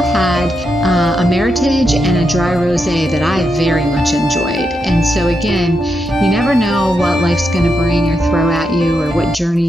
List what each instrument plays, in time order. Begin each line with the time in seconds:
Already playing: upright bass D2, felt piano D4, violin F5
0.35 felt piano C4, violin D#5
0.64 upright bass A1, felt piano D4, violin F5
0.95 felt piano C4
1.25 upright bass D2, felt piano F4
1.55 felt piano D4
1.85 upright bass A#1, felt piano D3, violin F5
2.16 violin D#5
2.46 felt piano C4, violin F5
2.69 violin D#5
2.76 upright bass F2, felt piano D4, violin D5
3.06 felt piano C4
3.36 upright bass A#1, felt piano F4, violin D#5
3.66 felt piano D4, violin F5
3.97 upright bass D2, felt piano D4, violin A5
4.57 felt piano C4, violin G5
4.87 upright bass A1, felt piano D4, violin A5
5.18 felt piano C4
5.48 upright bass F2, felt piano F4
5.78 felt piano D4
6.08 upright bass A#1, felt piano D4, violin G5
6.40 violin A5
6.69 felt piano C4, violin A#5
6.99 upright bass F2, felt piano D4, violin D5
7.29 felt piano C4, violin D5
7.59 upright bass A#1, felt piano F4
7.89 felt piano D4
8.20 upright bass D2, felt piano D4, violin C5
8.80 felt piano C4, violin D5
9.11 upright bass A1, felt piano D4, violin F5